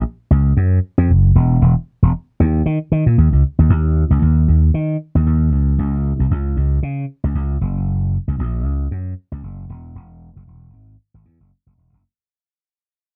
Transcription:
0, 0, Header, 1, 2, 480
1, 0, Start_track
1, 0, Tempo, 521739
1, 1481, Time_signature, 4, 2, 24, 8
1, 12098, End_track
2, 0, Start_track
2, 0, Title_t, "Slap bass"
2, 0, Program_c, 0, 36
2, 281, Note_on_c, 0, 37, 91
2, 480, Note_off_c, 0, 37, 0
2, 522, Note_on_c, 0, 42, 113
2, 720, Note_off_c, 0, 42, 0
2, 899, Note_on_c, 0, 41, 85
2, 1004, Note_on_c, 0, 30, 85
2, 1018, Note_off_c, 0, 41, 0
2, 1202, Note_off_c, 0, 30, 0
2, 1244, Note_on_c, 0, 28, 106
2, 1442, Note_off_c, 0, 28, 0
2, 1486, Note_on_c, 0, 28, 114
2, 1595, Note_off_c, 0, 28, 0
2, 1862, Note_on_c, 0, 28, 91
2, 1947, Note_off_c, 0, 28, 0
2, 2207, Note_on_c, 0, 39, 88
2, 2403, Note_off_c, 0, 39, 0
2, 2445, Note_on_c, 0, 51, 113
2, 2555, Note_off_c, 0, 51, 0
2, 2683, Note_on_c, 0, 51, 88
2, 2794, Note_off_c, 0, 51, 0
2, 2818, Note_on_c, 0, 46, 88
2, 2904, Note_off_c, 0, 46, 0
2, 2925, Note_on_c, 0, 39, 88
2, 3035, Note_off_c, 0, 39, 0
2, 3061, Note_on_c, 0, 37, 76
2, 3146, Note_off_c, 0, 37, 0
2, 3300, Note_on_c, 0, 39, 88
2, 3385, Note_off_c, 0, 39, 0
2, 3402, Note_on_c, 0, 39, 105
2, 3712, Note_off_c, 0, 39, 0
2, 3775, Note_on_c, 0, 37, 87
2, 3863, Note_off_c, 0, 37, 0
2, 3883, Note_on_c, 0, 39, 104
2, 4081, Note_off_c, 0, 39, 0
2, 4123, Note_on_c, 0, 39, 81
2, 4321, Note_off_c, 0, 39, 0
2, 4362, Note_on_c, 0, 51, 96
2, 4560, Note_off_c, 0, 51, 0
2, 4738, Note_on_c, 0, 39, 91
2, 4824, Note_off_c, 0, 39, 0
2, 4844, Note_on_c, 0, 39, 102
2, 5082, Note_off_c, 0, 39, 0
2, 5082, Note_on_c, 0, 37, 112
2, 5280, Note_off_c, 0, 37, 0
2, 5323, Note_on_c, 0, 37, 117
2, 5632, Note_off_c, 0, 37, 0
2, 5699, Note_on_c, 0, 36, 81
2, 5785, Note_off_c, 0, 36, 0
2, 5805, Note_on_c, 0, 37, 85
2, 6002, Note_off_c, 0, 37, 0
2, 6042, Note_on_c, 0, 37, 77
2, 6240, Note_off_c, 0, 37, 0
2, 6281, Note_on_c, 0, 49, 100
2, 6480, Note_off_c, 0, 49, 0
2, 6658, Note_on_c, 0, 37, 85
2, 6745, Note_off_c, 0, 37, 0
2, 6761, Note_on_c, 0, 37, 81
2, 6960, Note_off_c, 0, 37, 0
2, 7003, Note_on_c, 0, 30, 108
2, 7511, Note_off_c, 0, 30, 0
2, 7615, Note_on_c, 0, 37, 82
2, 7703, Note_off_c, 0, 37, 0
2, 7720, Note_on_c, 0, 34, 98
2, 7959, Note_off_c, 0, 34, 0
2, 7959, Note_on_c, 0, 37, 77
2, 8159, Note_off_c, 0, 37, 0
2, 8200, Note_on_c, 0, 42, 97
2, 8399, Note_off_c, 0, 42, 0
2, 8571, Note_on_c, 0, 37, 82
2, 8660, Note_off_c, 0, 37, 0
2, 8679, Note_on_c, 0, 30, 84
2, 8879, Note_off_c, 0, 30, 0
2, 8918, Note_on_c, 0, 28, 103
2, 9118, Note_off_c, 0, 28, 0
2, 9156, Note_on_c, 0, 28, 107
2, 9468, Note_off_c, 0, 28, 0
2, 9532, Note_on_c, 0, 30, 85
2, 9621, Note_off_c, 0, 30, 0
2, 9637, Note_on_c, 0, 28, 100
2, 9837, Note_off_c, 0, 28, 0
2, 9876, Note_on_c, 0, 32, 85
2, 10077, Note_off_c, 0, 32, 0
2, 10250, Note_on_c, 0, 32, 110
2, 10340, Note_off_c, 0, 32, 0
2, 10354, Note_on_c, 0, 40, 86
2, 10468, Note_off_c, 0, 40, 0
2, 10489, Note_on_c, 0, 30, 77
2, 10579, Note_off_c, 0, 30, 0
2, 10731, Note_on_c, 0, 30, 85
2, 10820, Note_off_c, 0, 30, 0
2, 10835, Note_on_c, 0, 28, 93
2, 10949, Note_off_c, 0, 28, 0
2, 10973, Note_on_c, 0, 30, 85
2, 11061, Note_off_c, 0, 30, 0
2, 12098, End_track
0, 0, End_of_file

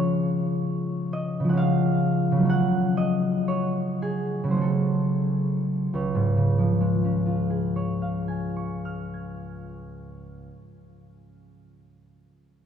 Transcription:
0, 0, Header, 1, 2, 480
1, 0, Start_track
1, 0, Key_signature, -5, "major"
1, 0, Tempo, 891530
1, 1325, Time_signature, 3, 2, 24, 8
1, 1325, Tempo, 1003344
1, 1805, Tempo, 1140684
1, 2285, Tempo, 1336303
1, 2765, Tempo, 1293103
1, 4205, Tempo, 1265823
1, 5281, End_track
2, 0, Start_track
2, 0, Title_t, "Harp"
2, 0, Program_c, 0, 46
2, 0, Note_on_c, 0, 49, 48
2, 0, Note_on_c, 0, 53, 37
2, 0, Note_on_c, 0, 56, 37
2, 0, Note_on_c, 0, 61, 39
2, 0, Note_on_c, 0, 65, 37
2, 0, Note_on_c, 0, 68, 41
2, 0, Note_on_c, 0, 73, 69
2, 608, Note_on_c, 0, 75, 67
2, 747, Note_off_c, 0, 49, 0
2, 753, Note_on_c, 0, 49, 50
2, 770, Note_off_c, 0, 53, 0
2, 777, Note_on_c, 0, 53, 39
2, 793, Note_off_c, 0, 56, 0
2, 799, Note_on_c, 0, 56, 41
2, 803, Note_on_c, 0, 78, 58
2, 818, Note_off_c, 0, 61, 0
2, 824, Note_on_c, 0, 61, 39
2, 847, Note_on_c, 0, 77, 79
2, 867, Note_off_c, 0, 78, 0
2, 938, Note_off_c, 0, 75, 0
2, 1032, Note_off_c, 0, 65, 0
2, 1036, Note_off_c, 0, 68, 0
2, 1242, Note_off_c, 0, 49, 0
2, 1248, Note_on_c, 0, 49, 50
2, 1274, Note_on_c, 0, 54, 37
2, 1295, Note_on_c, 0, 57, 43
2, 1312, Note_off_c, 0, 61, 0
2, 1318, Note_off_c, 0, 53, 0
2, 1319, Note_on_c, 0, 61, 43
2, 1329, Note_off_c, 0, 56, 0
2, 1341, Note_on_c, 0, 78, 80
2, 1350, Note_off_c, 0, 77, 0
2, 1570, Note_on_c, 0, 75, 79
2, 1806, Note_off_c, 0, 73, 0
2, 1811, Note_on_c, 0, 73, 60
2, 1970, Note_off_c, 0, 75, 0
2, 2040, Note_on_c, 0, 68, 69
2, 2209, Note_off_c, 0, 49, 0
2, 2214, Note_on_c, 0, 49, 46
2, 2227, Note_off_c, 0, 54, 0
2, 2232, Note_on_c, 0, 54, 38
2, 2243, Note_on_c, 0, 72, 36
2, 2246, Note_off_c, 0, 57, 0
2, 2251, Note_on_c, 0, 57, 43
2, 2263, Note_off_c, 0, 61, 0
2, 2268, Note_on_c, 0, 61, 44
2, 2288, Note_on_c, 0, 69, 57
2, 2313, Note_off_c, 0, 72, 0
2, 2381, Note_off_c, 0, 68, 0
2, 2753, Note_off_c, 0, 49, 0
2, 2761, Note_off_c, 0, 54, 0
2, 2762, Note_off_c, 0, 73, 0
2, 2763, Note_on_c, 0, 37, 42
2, 2766, Note_on_c, 0, 73, 40
2, 2769, Note_off_c, 0, 57, 0
2, 2785, Note_off_c, 0, 69, 0
2, 2790, Note_off_c, 0, 78, 0
2, 2842, Note_on_c, 0, 44, 46
2, 2925, Note_on_c, 0, 49, 41
2, 3002, Note_on_c, 0, 53, 44
2, 3086, Note_on_c, 0, 56, 42
2, 3169, Note_off_c, 0, 61, 0
2, 3173, Note_on_c, 0, 61, 44
2, 3254, Note_on_c, 0, 65, 38
2, 3344, Note_on_c, 0, 68, 38
2, 3438, Note_off_c, 0, 73, 0
2, 3440, Note_on_c, 0, 73, 35
2, 3536, Note_on_c, 0, 77, 32
2, 3633, Note_on_c, 0, 80, 34
2, 3739, Note_on_c, 0, 85, 34
2, 3845, Note_on_c, 0, 89, 37
2, 3951, Note_on_c, 0, 92, 31
2, 4454, Note_off_c, 0, 37, 0
2, 4534, Note_off_c, 0, 44, 0
2, 4619, Note_off_c, 0, 49, 0
2, 4698, Note_off_c, 0, 53, 0
2, 4762, Note_off_c, 0, 92, 0
2, 4763, Note_off_c, 0, 68, 0
2, 4763, Note_off_c, 0, 80, 0
2, 4764, Note_off_c, 0, 65, 0
2, 4764, Note_off_c, 0, 73, 0
2, 4764, Note_off_c, 0, 77, 0
2, 4764, Note_off_c, 0, 85, 0
2, 4764, Note_off_c, 0, 89, 0
2, 4765, Note_off_c, 0, 56, 0
2, 4767, Note_off_c, 0, 61, 0
2, 5281, End_track
0, 0, End_of_file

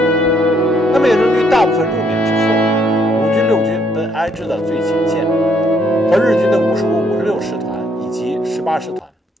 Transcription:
0, 0, Header, 1, 5, 480
1, 0, Start_track
1, 0, Key_signature, 4, "major"
1, 0, Tempo, 906344
1, 526, Tempo, 847458
1, 1002, Time_signature, 6, 3, 24, 8
1, 1966, Tempo, 886263
1, 2926, Tempo, 969305
1, 3886, Tempo, 1027397
1, 4700, End_track
2, 0, Start_track
2, 0, Title_t, "French horn"
2, 0, Program_c, 0, 60
2, 0, Note_on_c, 0, 71, 126
2, 289, Note_on_c, 0, 66, 127
2, 297, Note_off_c, 0, 71, 0
2, 992, Note_on_c, 0, 64, 125
2, 1001, Note_off_c, 0, 66, 0
2, 1718, Note_off_c, 0, 64, 0
2, 1721, Note_on_c, 0, 73, 125
2, 2189, Note_off_c, 0, 73, 0
2, 2425, Note_on_c, 0, 71, 119
2, 2918, Note_on_c, 0, 73, 120
2, 2926, Note_off_c, 0, 71, 0
2, 3160, Note_on_c, 0, 72, 120
2, 3167, Note_off_c, 0, 73, 0
2, 3632, Note_on_c, 0, 68, 110
2, 3640, Note_off_c, 0, 72, 0
2, 3885, Note_on_c, 0, 66, 88
2, 3892, Note_off_c, 0, 68, 0
2, 4610, Note_off_c, 0, 66, 0
2, 4700, End_track
3, 0, Start_track
3, 0, Title_t, "French horn"
3, 0, Program_c, 1, 60
3, 0, Note_on_c, 1, 59, 89
3, 977, Note_off_c, 1, 59, 0
3, 1003, Note_on_c, 1, 61, 108
3, 2259, Note_off_c, 1, 61, 0
3, 2433, Note_on_c, 1, 64, 103
3, 3867, Note_off_c, 1, 64, 0
3, 3882, Note_on_c, 1, 63, 83
3, 4549, Note_off_c, 1, 63, 0
3, 4612, Note_on_c, 1, 66, 82
3, 4700, Note_off_c, 1, 66, 0
3, 4700, End_track
4, 0, Start_track
4, 0, Title_t, "French horn"
4, 0, Program_c, 2, 60
4, 0, Note_on_c, 2, 52, 97
4, 2259, Note_off_c, 2, 52, 0
4, 2436, Note_on_c, 2, 52, 88
4, 3159, Note_on_c, 2, 54, 81
4, 3167, Note_off_c, 2, 52, 0
4, 4700, Note_off_c, 2, 54, 0
4, 4700, End_track
5, 0, Start_track
5, 0, Title_t, "French horn"
5, 0, Program_c, 3, 60
5, 0, Note_on_c, 3, 44, 101
5, 977, Note_off_c, 3, 44, 0
5, 997, Note_on_c, 3, 45, 107
5, 2256, Note_off_c, 3, 45, 0
5, 2430, Note_on_c, 3, 44, 96
5, 3138, Note_off_c, 3, 44, 0
5, 3158, Note_on_c, 3, 45, 90
5, 3872, Note_off_c, 3, 45, 0
5, 3887, Note_on_c, 3, 47, 84
5, 4700, Note_off_c, 3, 47, 0
5, 4700, End_track
0, 0, End_of_file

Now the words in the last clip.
那么远征军大部分入缅之后，五军、六军奔安置到最前线，和日军的五十五、五十六师团以及十八师团